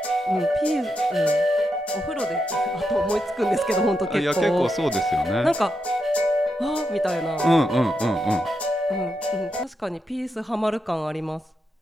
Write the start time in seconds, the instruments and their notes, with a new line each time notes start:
0.04 charango B4 D5 F#5, quena F#5, pan flute F#5, shaker
0.34 charango B4 D5 F#5, quena D5
0.39 pan flute D5
0.50 charango D5 F#5
0.65 charango B4 D5 F#5, quena E5, shaker
0.70 pan flute E5 F#5, quena F#5
0.81 quena E5, pan flute E5
0.96 charango B4 D5 F#5, quena F#5, pan flute F#5, shaker
1.12 quena D5, charango D5 F#5, pan flute D5
1.26 charango B4 D5 F#5, shaker
1.58 charango B4 D5 F#5
1.72 charango D5 F#5
1.88 charango B4 D5 F#5, pan flute D5, quena D5, shaker
2.19 charango B4 D5 F#5, quena E5, pan flute E5, shaker
2.34 charango D5 F#5
2.48 charango G4 B4 D5 B5, quena F#5, pan flute F#5, shaker
2.80 charango B4 D5 G5 B5, pan flute D5, quena D5
2.95 charango B4 D5 B5
3.09 charango B4 D5 G5 B5, pan flute E5, quena F#5, shaker
3.16 quena E5
3.40 charango B4 D5 G5 B5, pan flute F#5, quena F#5
3.56 charango B4 D5 B5, quena C#5, pan flute C#5
3.71 charango A#4 C#5 F#5, shaker
4.02 charango A#4 C#5 F#5
4.17 charango C#5 F#5
4.31 charango A#4 C#5, pan flute C#5, quena D5, shaker
4.35 quena C#5, charango F#5
4.62 charango A#4 C#5 F#5, quena E5, pan flute E5
4.78 charango C#5 F#5
4.92 charango B4 D5 F#5, quena F#5, pan flute F#5, shaker
5.21 charango B4 D5, pan flute D5, quena E5
5.26 quena D5, charango F#5
5.40 charango D5 F#5
5.52 charango B4 D5 F#5, quena E5, pan flute E5, shaker
5.84 charango B4 D5 F#5, quena F#5, pan flute F#5, shaker
5.99 quena D5, charango D5 F#5, pan flute D5
6.15 charango B4 D5 F#5, shaker
6.46 charango B4 D5 F#5
6.62 charango D5 F#5
6.76 charango B4 D5 F#5, quena D5, pan flute D5, shaker
7.06 charango B4 D5 F#5, quena E5, pan flute E5, shaker
7.23 charango D5 F#5
7.38 charango G4 B4 D5 B5, pan flute F#5, quena A5, shaker
7.42 quena F#5
7.67 charango B4 D5 G5 B5, quena D5, pan flute D5
7.83 charango B4 D5 B5, quena E5, pan flute E5
7.99 charango B4 D5 G5 B5, shaker
8.14 quena F#5, pan flute F#5
8.30 charango B4 D5 G5 B5, shaker
8.44 charango B4 D5 B5, quena E5, pan flute E5
8.59 charango B4 D5 F#5, quena D5, pan flute D5, shaker
8.91 charango B4 D5 F#5
9.07 charango D5 F#5
9.22 charango B4 D5 F#5, pan flute D5, shaker
9.52 charango B4 D5 F#5, pan flute E5, shaker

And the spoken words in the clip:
うん、ピーうん、お風呂であと思いつくんですけど本当あいや結構結構そうですよね。なんかあみたいな、うんうんうんうんうんうん、確かにピースはまる感あります。